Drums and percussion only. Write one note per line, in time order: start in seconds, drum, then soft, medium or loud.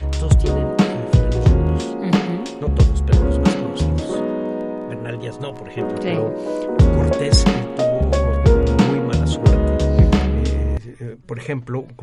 0.13 closed hi-hat medium
0.31 kick loud
0.46 closed hi-hat medium
0.79 snare loud
0.79 closed hi-hat loud
1.13 kick medium
1.13 closed hi-hat medium
1.32 closed hi-hat medium
1.46 kick loud
1.46 closed hi-hat medium
1.80 closed hi-hat medium
2.13 snare loud
2.13 closed hi-hat medium
2.46 closed hi-hat medium
2.79 kick medium
2.79 closed hi-hat loud
3.12 kick medium
3.12 closed hi-hat medium
3.45 snare loud
3.45 closed hi-hat loud
3.80 closed hi-hat medium
3.98 closed hi-hat medium
6.79 kick loud
6.79 closed hi-hat medium
7.13 closed hi-hat medium
7.32 kick medium
7.32 snare soft
7.46 snare loud
7.46 closed hi-hat medium
7.79 closed hi-hat medium
8.13 closed hi-hat loud
8.46 kick loud
8.46 closed hi-hat medium
8.67 closed hi-hat medium
8.79 snare loud
8.79 closed hi-hat loud
9.13 closed hi-hat medium
9.46 kick loud
9.46 closed hi-hat medium
9.80 closed hi-hat medium
9.99 kick medium
10.13 snare loud
10.13 closed hi-hat medium
10.46 closed hi-hat medium